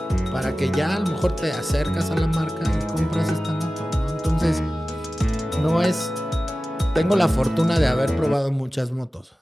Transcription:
Already playing: C#3 E3 A3 C#4 E4 B4
0.10 F#2 F#3, kick, shaker
0.18 closed hi-hat
0.26 E6, shaker
0.42 C#2 A3, shaker
0.58 F#2, shaker
0.74 C#4 E6, cross-stick, closed hi-hat, shaker
0.90 shaker
1.06 A4 E6, shaker
1.22 kick, closed hi-hat, shaker
1.37 E3, closed hi-hat, shaker
1.53 E6, closed hi-hat, shaker
1.69 C#4, kick, shaker
1.85 F#2 E6, shaker
2.01 A4, closed hi-hat, shaker
2.17 kick, cross-stick, shaker
2.33 A3 E6, shaker
2.49 closed hi-hat, shaker
2.65 G#2 D#3 G#3 B3 E6, kick, closed hi-hat, shaker
2.73 closed hi-hat
2.81 closed hi-hat, shaker
2.89 closed hi-hat
2.97 D#2 B3, shaker
3.13 G#2 E6, closed hi-hat, shaker
3.29 D#4, cross-stick, closed hi-hat, shaker
3.45 E6, closed hi-hat, shaker
3.61 G#4, shaker
3.76 closed hi-hat, shaker
3.92 G#3 E6, kick, closed hi-hat, shaker
4.08 closed hi-hat, shaker
4.19 closed hi-hat
4.24 D#4 E6, kick, shaker
4.30 closed hi-hat
4.40 D#2, closed hi-hat, shaker
4.57 G#4
4.88 B3, closed hi-hat
5.04 closed hi-hat
5.12 closed hi-hat
5.18 closed hi-hat
5.20 A2 C#3 E3 A3 B3 E6, kick, closed hi-hat, shaker
5.28 closed hi-hat
5.33 closed hi-hat
5.39 closed hi-hat
5.52 E2 E4 E6, shaker
5.68 A2, shaker
5.84 B4, cross-stick, closed hi-hat, shaker
6.01 E6
6.16 E4, shaker
6.32 E6, kick, closed hi-hat, shaker
6.48 C#4, closed hi-hat, shaker
6.64 closed hi-hat
6.80 B4 E6, kick, shaker
6.96 cross-stick, shaker
7.12 A2 C#4 E6, closed hi-hat, shaker
7.28 kick, shaker
7.44 E4, shaker
7.59 E6, closed hi-hat, shaker
7.64 closed hi-hat
7.68 closed hi-hat
7.72 A3, kick, closed hi-hat
7.76 A2, closed hi-hat, shaker
7.80 closed hi-hat
7.84 closed hi-hat
7.88 closed hi-hat
7.92 E6
8.08 E2 E4, shaker
8.24 A2, shaker

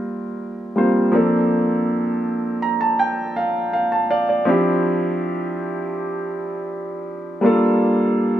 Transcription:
Already playing: G3 A#3 C4 F4 A#4
0.76 G3 A#3 C4 F4 C5
1.12 F3 A#3 C4 D4
1.16 A4
2.62 A#5
2.81 A5
2.99 G5
3.36 F5
3.73 F5
3.92 A5
4.11 D5 F5
4.29 D5
4.45 F3 C4 D4 E4
4.50 G4
7.41 G3 A#3 D4 F4
7.46 A4

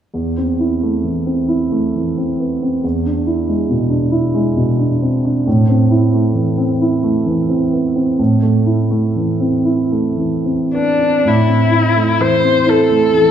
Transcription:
0.14 E2
0.37 C4
0.59 E4
0.83 A3
1.04 E3
1.26 C4
1.48 E4
1.71 A3
1.95 E3
2.17 C4
2.39 B3
2.62 C4
2.84 E2
3.05 D4
3.26 E4
3.48 G#3
3.70 B2
3.90 D4
4.11 E4
4.34 G#3
4.57 B2
4.79 D4
5.02 C4
5.25 D4
5.47 A2
5.69 C4
5.91 E4
6.13 A3
6.34 E3
6.58 C4
6.81 E4
7.03 A3
7.26 E3
7.49 C4
7.72 B3
7.95 C4
8.19 A2
8.42 A3
8.66 E4
8.90 A3
9.16 E3
9.40 C4
9.65 E4
9.91 A3
10.17 E3
10.45 C4
10.73 B3 D4
10.99 C4
11.24 A2 E4
11.47 C4
11.71 E4
11.96 A3
12.20 E3 C5
12.42 C4
12.66 E4 A4
12.89 A3
13.13 E3

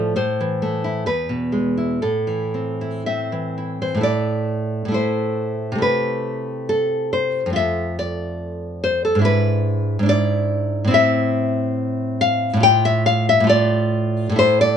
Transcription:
Already playing: A2 F3 A3 F4 A4 D5
0.16 A2 C5
0.41 E3
0.62 A3
0.84 E4
1.06 E2 B4
1.29 B2
1.52 G#3
1.78 E4
2.02 A2 A4
2.27 E3
2.54 C4
2.81 E4
3.06 C4 E5
3.32 E3
3.58 E4
3.82 E3 C5
3.95 A2 A3
4.01 E4 D5
4.85 A2 A3
4.92 E4 C5
5.72 C3 A3
5.78 E4 B4
6.69 A4
7.13 C5
7.46 F2 A3
7.53 F4 E5
7.99 D5
8.84 C5
9.05 A4
9.15 G#2 D4
9.21 E4 B4
9.99 G#2 D4
10.06 E4 D5
10.85 A2 C4
10.91 E4 E5
12.21 F5
12.54 A2 A3
12.60 F4 G5
12.85 E5
13.06 F5
13.29 E5
13.40 A2 A3
13.47 F4 D5
14.29 A2 A3
14.36 E4 C5
14.61 D5

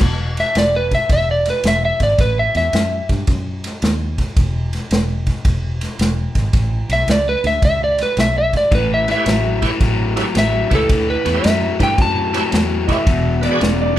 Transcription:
0.01 E1, kick, snare, crash
0.37 E5, snare, ride
0.55 E1 D5, snare, ride
0.76 B4
0.91 E5, kick, snare, ride
1.09 E1 E5, kick, snare, ride
1.31 D5
1.45 snare, ride
1.50 B4
1.64 E1, snare, ride
1.68 E5
1.85 E5
2.00 G#1 D5, kick, snare, ride
2.18 A1 B4, kick, snare, ride
2.39 E5
2.55 E2 E5, snare, ride
2.73 F#2, snare, ride
3.09 G2, kick, snare, ride
3.27 F#2, kick, snare, ride
3.64 snare, ride
3.82 D#2, snare, ride
4.18 kick, snare, ride
4.37 E1, kick, snare, ride
4.73 snare, ride
4.91 E1, snare, ride
5.27 kick, snare, ride
5.45 E1, kick, snare, ride
5.81 snare, ride
5.99 E1, snare, ride
6.35 G#1, kick, snare, ride
6.53 A1, kick, snare, ride
6.89 B1 E5, snare, ride
7.08 C#2 D5, snare, ride
7.29 B4
7.44 D2 E5, snare, ride
7.62 C#2 E5, kick, snare, ride
7.84 D5
7.98 snare, ride
8.03 B4
8.17 B1 E5, snare, ride
8.38 E5
8.53 D5, kick, snare, ride
8.71 A1 A2 E3 B4, kick, snare, ride
8.94 E5
9.07 A2 E3 B4 C#5, snare, ride
9.11 E5
9.16 E4 G4 B4 C#5
9.26 A1 A2 F#3, snare, ride
9.61 A2 E3 E4 G4 B4 C#5, kick, snare, ride
9.80 A1 A2 F#3, kick, snare, ride
10.16 A2 F#3 E4 G4 B4 C#5, snare, ride
10.34 A1 A2 F#3, snare, ride
10.39 E5
10.70 C#2 A2 E3 E4 G4 B4 C#5, kick, snare, ride
10.75 A4
10.89 D2 A2 E3, kick, snare, ride
11.10 B4
11.25 E2 A2 E3 B4 C#5, snare, ride
11.34 E4 G4 B4 C#5
11.43 F#2 A2 F#3, snare, ride
11.47 E5
11.79 G2 A2 E3 E4 G4 B4 C#5, kick, snare, ride
11.83 G5
11.98 F#2 A2 F#3, kick, snare, ride
12.02 A5
12.33 A2 F#3 E4 G4 B4 C#5, snare, ride
12.52 E2 A2 F#3, snare, ride
12.87 A2 E3 E4 G4 B4 C#5 D#5, kick, snare, ride
12.91 E5
13.07 E1 E2 B2, kick, snare, ride
13.41 E2 B2 B4 D5, snare, ride
13.46 D5
13.50 F#4 G#4 B4 D5
13.61 E1 E2 C#3, snare, ride
13.81 D5

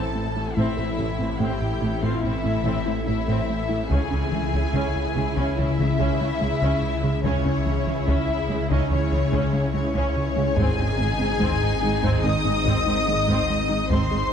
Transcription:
Already playing: A1 E3 C4 E4 A4 A5
0.15 A3
0.36 A2 A3 E4
0.56 A1 A2 E3 A3 C4 E4 A4 E5
0.77 A2 C4 A4
0.98 A1 A2 A3 C4
1.19 A2 C4
1.40 A1 A2 A3 C4 G4 G5
1.62 A2
1.81 A1 A2 A3 E4
2.02 A2 A3 C4 F4 F5
2.23 A1 A2 C4 E4 E5
2.44 A2 A3 C4
2.64 A1 A2 A3 C4
2.86 A2 A3 C4 E4
3.06 A1 A2 A3 E4 E5
3.27 A2 A3 C4
3.49 A3
3.69 A2 A3 E4
3.90 C#2 C#3 C#4 E4 G#4 G#5, taiko
4.10 C#2 C#3 C#4
4.32 C#2 C#3 E3 G#3
4.52 C#2 C#3 E3 C#4
4.74 C#2 C#3 C#4
4.95 C#2
5.16 C#2 C#3 G#3, taiko
5.36 C#2 C#3 C#4
5.58 C#2 C#3 E3 C#4 E4 E5
5.78 C#2 C#3 E3 G#3
5.98 C#2 C#3 C#4
6.19 C#3 G#3 C#4
6.40 C#2 C#3 G#3
6.62 C#2 C#3 C#4
6.83 C#3
7.03 C#3 G#3
7.24 C#2 C#3 C#4 E4 G#4 C#5, taiko
7.45 C#2 C#3 C#4
7.66 C#2 C#3 E3 G#3
7.86 C#2 C#3 E3 C#4
8.06 C#2 C#3 C#4 E4 E5, taiko
8.29 C#2
8.49 C#2 C#3 G#3
8.69 C#2 C#3 C#4 D#4 D#5, taiko
8.90 C#2 C#3 E3 C#4 C#5
9.11 C#2 C#3 E3 G#3
9.32 C#2 C#3 C#4, taiko
9.53 C#3 G#3 C#4
9.74 C#2 C#3 G#3 C#4 C#5
9.94 C#2 C#3 C#4, taiko
10.17 C#3
10.36 C#3 G#3
10.56 G#1 G#2 D#3 G#3 C4 D#4 G#4 G#5, taiko
10.77 G#2 C4 G#4
10.98 G#1 G#2 G#3 C4
11.19 G#2 C4
11.40 G#1 G#2 G#3 C4, taiko
11.63 G#2
11.82 G#1 G#2 G#3 D#4
12.03 G#2 G#3 C4, taiko
12.23 G#1 G#2 C4 D#5 D#6
12.45 G#2 G#3 C4
12.65 G#1 G#2 G#3 C4, taiko
12.86 G#2 G#3 C4 D#4
13.06 G#1 G#2 G#3 D#4
13.28 G#2 G#3 C4, taiko
13.50 G#3
13.69 G#2 G#3 D#4
13.90 G#1 G#2 D#3 G#3 C4 D#4 G#4 C5 C6, taiko
14.11 G#2 C4 G#4

